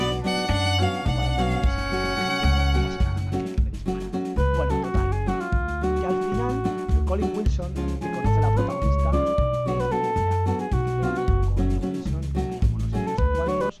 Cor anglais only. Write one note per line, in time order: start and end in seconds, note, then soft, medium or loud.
0.22 0.47 D4 medium
0.47 0.80 D4 loud
0.79 1.08 C#4 medium
1.06 1.40 D4 medium
1.39 1.65 C#4 medium
1.65 3.33 C#4 loud
4.38 4.71 B4 loud
4.70 4.86 A4 medium
4.84 5.14 F#4 medium
5.12 5.30 G#4 medium
5.28 5.42 F#4 medium
5.41 5.85 F4 medium
5.83 7.21 F#4 medium
8.02 8.28 G#4 medium
8.26 8.59 A4 loud
8.57 8.70 B4 medium
8.68 9.12 C#5 medium
9.13 9.68 D5 loud
9.67 9.81 C#5 medium
9.80 9.93 B4 loud
9.92 10.46 A4 medium
10.47 10.59 A4 medium
10.60 10.75 G#4 medium
10.73 11.04 F#4 medium
11.03 11.19 F4 medium
11.18 11.44 F#4 medium
12.94 13.09 G#4 medium
13.07 13.17 A4 medium
13.18 13.50 B4 medium
13.48 13.62 C#5 loud
13.61 13.70 B4 loud